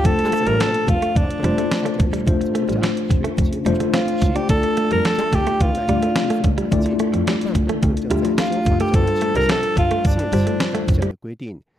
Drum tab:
HH |xxxxxxxxxxxxxxxx|xxxxxxxxxxxxxxxx|xxxxxxxxxxxxxxxx|xxxxxxxxxxxxxxxx|
SD |----o-------o---|----o-------o---|----o-------o---|----o-------o---|
BD |o-----o-o-----o-|o-----o-o-----o-|o-----o-o-----o-|o-----o-o-----o-|

HH |xxxxxxxxxxxxxxxx|
SD |----o-------o---|
BD |o-----o-o-----o-|